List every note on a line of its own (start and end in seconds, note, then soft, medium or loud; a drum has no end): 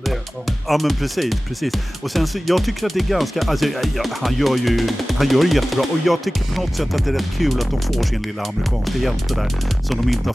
0.06 kick medium
0.06 snare soft
0.06 closed hi-hat medium
0.27 closed hi-hat medium
0.48 kick medium
0.48 snare soft
0.48 closed hi-hat medium
0.80 closed hi-hat medium
0.90 kick medium
0.90 snare medium
0.90 closed hi-hat medium
1.11 closed hi-hat medium
1.22 closed hi-hat medium
1.32 kick loud
1.32 snare medium
1.32 closed hi-hat medium
1.74 kick medium
1.74 snare medium
1.74 closed hi-hat medium
1.95 closed hi-hat medium
2.16 kick medium
2.16 snare medium
2.16 closed hi-hat medium
2.48 closed hi-hat medium
2.58 kick medium
2.58 snare medium
2.58 closed hi-hat medium
2.79 closed hi-hat medium
2.90 closed hi-hat medium
2.99 kick loud
2.99 snare medium
2.99 closed hi-hat medium
3.21 snare medium
3.41 kick loud
3.41 snare medium
3.41 closed hi-hat medium
3.62 snare medium
3.62 closed hi-hat medium
3.83 kick loud
3.83 snare medium
3.83 closed hi-hat medium
4.04 snare medium
4.15 closed hi-hat medium
4.25 kick loud
4.25 snare medium
4.25 closed hi-hat medium
4.46 snare medium
4.46 closed hi-hat medium
4.57 closed hi-hat medium
4.67 kick loud
4.67 snare medium
4.67 closed hi-hat medium
4.78 snare medium
4.88 snare medium
4.99 snare medium
5.09 kick loud
5.09 snare medium
5.09 closed hi-hat medium
5.20 snare medium
5.30 snare loud
5.30 closed hi-hat medium
5.41 snare medium
5.51 kick loud
5.51 snare loud
5.51 closed hi-hat medium
5.62 snare medium
5.72 snare loud
5.83 snare medium
5.83 closed hi-hat medium
6.35 6.45 F1 medium
6.35 kick loud
6.35 closed hi-hat medium
6.35 crash loud
6.46 6.87 F1 loud
6.56 finger snap medium
6.67 kick medium
6.77 closed hi-hat medium
6.88 6.97 F2 loud
6.98 7.29 F2 medium
6.98 kick loud
6.98 closed hi-hat medium
7.19 snare loud
7.19 closed hi-hat medium
7.30 7.71 F1 loud
7.51 closed hi-hat medium
7.61 closed hi-hat medium
7.72 8.12 F1 loud
7.82 closed hi-hat medium
7.93 closed hi-hat medium
8.03 kick loud
8.03 closed hi-hat medium
8.24 finger snap medium
8.45 closed hi-hat medium
8.56 9.17 F1 medium
8.66 kick loud
8.66 closed hi-hat medium
8.87 snare loud
8.87 closed hi-hat medium
9.19 9.69 F1 loud
9.19 closed hi-hat medium
9.29 closed hi-hat medium
9.50 closed hi-hat medium
9.61 closed hi-hat medium
9.71 9.80 F1 loud
9.71 kick loud
9.71 closed hi-hat medium
9.82 10.22 F1 loud
9.92 finger snap medium
10.03 kick medium
10.13 closed hi-hat medium
10.24 10.30 F2 loud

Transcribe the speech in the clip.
det... Ja. ja, men precis, precis. Och sen så, jag tycker att det är ganska, alltså ja, han gör ju, han gör det jättebra. Och jag tycker på något sätt att det är rätt kul att de får sin lilla amerikanska hjälte där, som de inte har